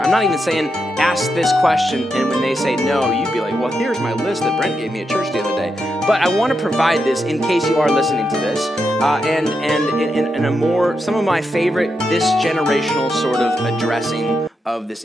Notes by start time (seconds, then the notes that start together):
0.04 C3 F#4
0.15 G4
0.29 C4 D#4 G4
0.51 C4 D#4 G4 A4
0.74 G2 A4
0.97 C4 D#4 G4 C5
1.20 C3 A4
1.43 C4 D#4 G4 F#5
1.67 G2
1.88 G3 A#3 D4 D#5
2.11 G3 A#3 D4 D5
2.30 C5 D5
2.35 D3
2.56 G3 A#3 D4 A#4
2.78 A4
2.82 G2
3.02 G3 A#3 D4 G4
3.25 D#3 A4
3.50 A#3 D#4 G4
3.71 A#3 D#4 G4 A#4
3.94 A#2 A#4
4.18 A#3 D#4 G4 A4
4.40 D#3 G4
4.62 A#3 D#4 G4 D#5
4.87 C3
5.09 C4 D#4 G4 D5
5.33 C4 D#4 G4 C5
5.39 A#4
5.44 C5
5.57 G2
5.78 C4 D#4 G4 A#4
6.01 C3 G4
6.24 C4 D#4 G4 D#5
6.47 D#3
6.70 A#3 D#4 G4 D5
6.93 A#3 D#4 G4 C5
7.16 A#2
7.39 A#3 D#4 G4 A#4
7.63 D#3 A4
7.85 A#3 D#4 G4
8.08 D3
8.31 A3 D4 F#4 D#5
8.53 A3 D4 F#4 D5
8.77 A2 C5
8.99 A3 D4 F#4 A#4
9.22 D3 A4
9.44 A3 D4 F#4 C5
9.69 D#3 D5
9.91 A#3 D#4 G4
10.14 A#3 D#4 G4
10.38 A#2
10.62 A#3 D#4 G4
10.84 D#3
11.07 A#3 D#4 G4
11.30 D3
11.53 A3 D4 F#4
11.76 A3 D4 F#4
11.99 A2 A4
12.21 A3 D4 F#4
12.42 D3 G4
12.66 A3 D4 F#4 A4
12.88 D#3 A#4
13.10 G4
13.14 A#3 D#4 G4
13.33 A#3 D#4 F#4 G4
13.57 A#2 G4
13.80 A#3 D#4 G4 A4
14.04 D#3 G4
14.28 A#3 D#4 G4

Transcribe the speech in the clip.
I'm not even saying ask this question, and when they say no, you'd be like, well, here's my list that Brent gave me at church the other day. But I want to provide this in case you are listening to this, uh, and and in, a more some of my favorite this generational sort of addressing of this